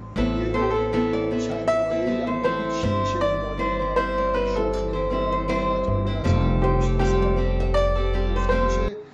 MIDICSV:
0, 0, Header, 1, 5, 480
1, 0, Start_track
1, 0, Tempo, 760456
1, 100, Time_signature, 4, 2, 24, 8
1, 5608, End_track
2, 0, Start_track
2, 0, Title_t, "Nylon-string guitar"
2, 0, Program_c, 0, 24
2, 340, Note_on_c, 0, 72, 87
2, 466, Note_off_c, 0, 72, 0
2, 715, Note_on_c, 0, 74, 81
2, 817, Note_off_c, 0, 74, 0
2, 955, Note_on_c, 0, 76, 81
2, 1060, Note_off_c, 0, 76, 0
2, 1060, Note_on_c, 0, 74, 72
2, 1188, Note_off_c, 0, 74, 0
2, 1434, Note_on_c, 0, 72, 72
2, 1663, Note_off_c, 0, 72, 0
2, 2266, Note_on_c, 0, 72, 73
2, 2392, Note_off_c, 0, 72, 0
2, 2638, Note_on_c, 0, 74, 68
2, 2741, Note_off_c, 0, 74, 0
2, 2882, Note_on_c, 0, 76, 76
2, 2988, Note_off_c, 0, 76, 0
2, 2988, Note_on_c, 0, 74, 84
2, 3112, Note_off_c, 0, 74, 0
2, 3360, Note_on_c, 0, 72, 71
2, 3461, Note_off_c, 0, 72, 0
2, 3468, Note_on_c, 0, 72, 90
2, 3816, Note_off_c, 0, 72, 0
2, 4189, Note_on_c, 0, 72, 82
2, 4312, Note_off_c, 0, 72, 0
2, 4559, Note_on_c, 0, 74, 75
2, 4659, Note_off_c, 0, 74, 0
2, 4798, Note_on_c, 0, 76, 80
2, 4905, Note_off_c, 0, 76, 0
2, 4905, Note_on_c, 0, 74, 75
2, 5028, Note_off_c, 0, 74, 0
2, 5276, Note_on_c, 0, 72, 73
2, 5500, Note_off_c, 0, 72, 0
2, 5608, End_track
3, 0, Start_track
3, 0, Title_t, "Upright piano"
3, 0, Program_c, 1, 0
3, 345, Note_on_c, 1, 69, 77
3, 387, Note_on_c, 1, 67, 72
3, 393, Note_off_c, 1, 69, 0
3, 437, Note_off_c, 1, 67, 0
3, 445, Note_on_c, 1, 69, 87
3, 582, Note_off_c, 1, 69, 0
3, 592, Note_on_c, 1, 69, 93
3, 1058, Note_on_c, 1, 76, 115
3, 1083, Note_off_c, 1, 69, 0
3, 1517, Note_off_c, 1, 76, 0
3, 1542, Note_on_c, 1, 72, 90
3, 1999, Note_off_c, 1, 72, 0
3, 2026, Note_on_c, 1, 74, 97
3, 2501, Note_on_c, 1, 72, 103
3, 2521, Note_off_c, 1, 74, 0
3, 2742, Note_on_c, 1, 71, 90
3, 2751, Note_off_c, 1, 72, 0
3, 2874, Note_on_c, 1, 69, 84
3, 2880, Note_off_c, 1, 71, 0
3, 3678, Note_off_c, 1, 69, 0
3, 4178, Note_on_c, 1, 67, 81
3, 4405, Note_off_c, 1, 67, 0
3, 4414, Note_on_c, 1, 67, 95
3, 4886, Note_on_c, 1, 74, 108
3, 4911, Note_off_c, 1, 67, 0
3, 5346, Note_off_c, 1, 74, 0
3, 5358, Note_on_c, 1, 72, 86
3, 5608, Note_off_c, 1, 72, 0
3, 5608, End_track
4, 0, Start_track
4, 0, Title_t, "Steel-string acoustic guitar"
4, 0, Program_c, 2, 25
4, 0, Note_on_c, 2, 62, 63
4, 63, Note_off_c, 2, 62, 0
4, 102, Note_on_c, 2, 45, 80
4, 104, Note_on_c, 2, 52, 84
4, 109, Note_on_c, 2, 60, 78
4, 110, Note_on_c, 2, 59, 84
4, 110, Note_on_c, 2, 64, 88
4, 113, Note_on_c, 2, 69, 98
4, 335, Note_off_c, 2, 59, 0
4, 340, Note_off_c, 2, 60, 0
4, 342, Note_off_c, 2, 45, 0
4, 343, Note_off_c, 2, 52, 0
4, 343, Note_on_c, 2, 59, 52
4, 346, Note_off_c, 2, 64, 0
4, 347, Note_off_c, 2, 69, 0
4, 348, Note_on_c, 2, 60, 51
4, 353, Note_on_c, 2, 64, 55
4, 358, Note_on_c, 2, 69, 61
4, 458, Note_off_c, 2, 69, 0
4, 465, Note_on_c, 2, 69, 54
4, 466, Note_off_c, 2, 64, 0
4, 471, Note_off_c, 2, 60, 0
4, 474, Note_off_c, 2, 59, 0
4, 474, Note_on_c, 2, 64, 51
4, 479, Note_on_c, 2, 60, 44
4, 481, Note_on_c, 2, 59, 44
4, 578, Note_off_c, 2, 59, 0
4, 578, Note_off_c, 2, 69, 0
4, 580, Note_off_c, 2, 60, 0
4, 582, Note_off_c, 2, 64, 0
4, 582, Note_on_c, 2, 45, 69
4, 585, Note_on_c, 2, 52, 82
4, 586, Note_on_c, 2, 59, 83
4, 588, Note_on_c, 2, 60, 80
4, 591, Note_on_c, 2, 64, 81
4, 593, Note_on_c, 2, 69, 83
4, 817, Note_off_c, 2, 59, 0
4, 821, Note_off_c, 2, 60, 0
4, 823, Note_off_c, 2, 45, 0
4, 824, Note_off_c, 2, 52, 0
4, 824, Note_on_c, 2, 59, 64
4, 825, Note_off_c, 2, 64, 0
4, 828, Note_off_c, 2, 69, 0
4, 829, Note_on_c, 2, 60, 66
4, 833, Note_on_c, 2, 64, 74
4, 838, Note_on_c, 2, 69, 65
4, 1192, Note_off_c, 2, 69, 0
4, 1196, Note_off_c, 2, 64, 0
4, 1197, Note_off_c, 2, 59, 0
4, 1199, Note_off_c, 2, 60, 0
4, 1199, Note_on_c, 2, 69, 57
4, 1203, Note_on_c, 2, 64, 53
4, 1211, Note_on_c, 2, 60, 47
4, 1216, Note_on_c, 2, 59, 42
4, 1292, Note_off_c, 2, 59, 0
4, 1297, Note_off_c, 2, 60, 0
4, 1300, Note_on_c, 2, 59, 60
4, 1302, Note_off_c, 2, 64, 0
4, 1305, Note_on_c, 2, 60, 62
4, 1306, Note_off_c, 2, 69, 0
4, 1309, Note_on_c, 2, 64, 60
4, 1315, Note_on_c, 2, 69, 67
4, 1537, Note_on_c, 2, 45, 85
4, 1538, Note_off_c, 2, 60, 0
4, 1540, Note_off_c, 2, 64, 0
4, 1541, Note_off_c, 2, 69, 0
4, 1542, Note_off_c, 2, 59, 0
4, 1542, Note_on_c, 2, 52, 79
4, 1545, Note_on_c, 2, 60, 79
4, 1548, Note_on_c, 2, 64, 80
4, 1548, Note_on_c, 2, 69, 89
4, 1778, Note_off_c, 2, 60, 0
4, 1780, Note_off_c, 2, 64, 0
4, 1781, Note_off_c, 2, 45, 0
4, 1781, Note_on_c, 2, 55, 66
4, 1784, Note_off_c, 2, 52, 0
4, 1785, Note_on_c, 2, 60, 74
4, 1787, Note_off_c, 2, 69, 0
4, 1788, Note_on_c, 2, 64, 85
4, 1789, Note_on_c, 2, 72, 84
4, 2254, Note_off_c, 2, 55, 0
4, 2257, Note_on_c, 2, 55, 53
4, 2261, Note_off_c, 2, 60, 0
4, 2262, Note_off_c, 2, 64, 0
4, 2263, Note_on_c, 2, 60, 58
4, 2269, Note_on_c, 2, 64, 64
4, 2270, Note_off_c, 2, 72, 0
4, 2272, Note_on_c, 2, 72, 58
4, 2386, Note_off_c, 2, 72, 0
4, 2393, Note_off_c, 2, 55, 0
4, 2394, Note_off_c, 2, 64, 0
4, 2394, Note_on_c, 2, 72, 48
4, 2397, Note_off_c, 2, 60, 0
4, 2402, Note_on_c, 2, 64, 42
4, 2408, Note_on_c, 2, 60, 46
4, 2495, Note_off_c, 2, 60, 0
4, 2499, Note_off_c, 2, 64, 0
4, 2499, Note_on_c, 2, 55, 74
4, 2503, Note_off_c, 2, 72, 0
4, 2503, Note_on_c, 2, 60, 80
4, 2507, Note_on_c, 2, 64, 81
4, 2510, Note_on_c, 2, 72, 89
4, 2728, Note_off_c, 2, 55, 0
4, 2734, Note_off_c, 2, 60, 0
4, 2736, Note_on_c, 2, 55, 65
4, 2742, Note_off_c, 2, 64, 0
4, 2742, Note_on_c, 2, 60, 66
4, 2745, Note_off_c, 2, 72, 0
4, 2750, Note_on_c, 2, 64, 57
4, 2752, Note_on_c, 2, 72, 69
4, 3105, Note_off_c, 2, 72, 0
4, 3113, Note_off_c, 2, 55, 0
4, 3113, Note_on_c, 2, 72, 57
4, 3114, Note_off_c, 2, 64, 0
4, 3116, Note_off_c, 2, 60, 0
4, 3121, Note_on_c, 2, 64, 51
4, 3127, Note_on_c, 2, 60, 44
4, 3218, Note_off_c, 2, 60, 0
4, 3219, Note_on_c, 2, 55, 61
4, 3223, Note_off_c, 2, 72, 0
4, 3225, Note_off_c, 2, 64, 0
4, 3225, Note_on_c, 2, 60, 69
4, 3233, Note_on_c, 2, 64, 68
4, 3235, Note_on_c, 2, 72, 69
4, 3451, Note_off_c, 2, 55, 0
4, 3456, Note_off_c, 2, 60, 0
4, 3458, Note_on_c, 2, 55, 83
4, 3459, Note_off_c, 2, 64, 0
4, 3462, Note_off_c, 2, 72, 0
4, 3464, Note_on_c, 2, 60, 96
4, 3466, Note_on_c, 2, 64, 95
4, 3469, Note_on_c, 2, 72, 99
4, 3820, Note_off_c, 2, 72, 0
4, 3825, Note_off_c, 2, 64, 0
4, 3828, Note_on_c, 2, 72, 70
4, 3833, Note_off_c, 2, 55, 0
4, 3833, Note_off_c, 2, 60, 0
4, 3833, Note_on_c, 2, 64, 64
4, 3841, Note_on_c, 2, 60, 49
4, 3935, Note_off_c, 2, 60, 0
4, 3937, Note_on_c, 2, 53, 86
4, 3940, Note_off_c, 2, 72, 0
4, 3940, Note_on_c, 2, 55, 80
4, 3942, Note_off_c, 2, 64, 0
4, 3942, Note_on_c, 2, 60, 92
4, 3945, Note_on_c, 2, 67, 86
4, 3947, Note_on_c, 2, 69, 100
4, 4300, Note_off_c, 2, 69, 0
4, 4308, Note_on_c, 2, 69, 56
4, 4310, Note_off_c, 2, 67, 0
4, 4312, Note_off_c, 2, 53, 0
4, 4313, Note_off_c, 2, 55, 0
4, 4314, Note_off_c, 2, 60, 0
4, 4317, Note_on_c, 2, 67, 45
4, 4322, Note_on_c, 2, 60, 47
4, 4416, Note_on_c, 2, 53, 85
4, 4417, Note_off_c, 2, 60, 0
4, 4419, Note_off_c, 2, 67, 0
4, 4419, Note_off_c, 2, 69, 0
4, 4421, Note_on_c, 2, 55, 78
4, 4425, Note_on_c, 2, 60, 81
4, 4426, Note_on_c, 2, 69, 87
4, 4427, Note_on_c, 2, 67, 86
4, 4640, Note_off_c, 2, 55, 0
4, 4647, Note_off_c, 2, 60, 0
4, 4647, Note_on_c, 2, 55, 61
4, 4653, Note_off_c, 2, 67, 0
4, 4654, Note_on_c, 2, 60, 62
4, 4657, Note_off_c, 2, 69, 0
4, 4659, Note_off_c, 2, 53, 0
4, 4660, Note_on_c, 2, 67, 71
4, 4665, Note_on_c, 2, 69, 72
4, 5014, Note_off_c, 2, 69, 0
4, 5022, Note_on_c, 2, 69, 58
4, 5023, Note_off_c, 2, 67, 0
4, 5025, Note_off_c, 2, 55, 0
4, 5028, Note_off_c, 2, 60, 0
4, 5031, Note_on_c, 2, 67, 50
4, 5035, Note_on_c, 2, 60, 44
4, 5131, Note_off_c, 2, 60, 0
4, 5134, Note_off_c, 2, 67, 0
4, 5134, Note_off_c, 2, 69, 0
4, 5134, Note_on_c, 2, 55, 65
4, 5138, Note_on_c, 2, 60, 69
4, 5142, Note_on_c, 2, 67, 77
4, 5148, Note_on_c, 2, 69, 68
4, 5366, Note_off_c, 2, 55, 0
4, 5370, Note_off_c, 2, 60, 0
4, 5371, Note_off_c, 2, 67, 0
4, 5372, Note_on_c, 2, 53, 72
4, 5374, Note_on_c, 2, 55, 73
4, 5377, Note_off_c, 2, 69, 0
4, 5378, Note_on_c, 2, 60, 87
4, 5379, Note_on_c, 2, 67, 81
4, 5385, Note_on_c, 2, 69, 89
4, 5608, Note_off_c, 2, 53, 0
4, 5608, Note_off_c, 2, 55, 0
4, 5608, Note_off_c, 2, 60, 0
4, 5608, Note_off_c, 2, 67, 0
4, 5608, Note_off_c, 2, 69, 0
4, 5608, End_track
5, 0, Start_track
5, 0, Title_t, "Upright bass"
5, 0, Program_c, 3, 32
5, 0, Note_on_c, 3, 33, 70
5, 75, Note_off_c, 3, 33, 0
5, 99, Note_on_c, 3, 33, 106
5, 1760, Note_off_c, 3, 33, 0
5, 1786, Note_on_c, 3, 31, 103
5, 3680, Note_off_c, 3, 31, 0
5, 3706, Note_on_c, 3, 31, 79
5, 3926, Note_off_c, 3, 31, 0
5, 3946, Note_on_c, 3, 29, 111
5, 5592, Note_off_c, 3, 29, 0
5, 5608, End_track
0, 0, End_of_file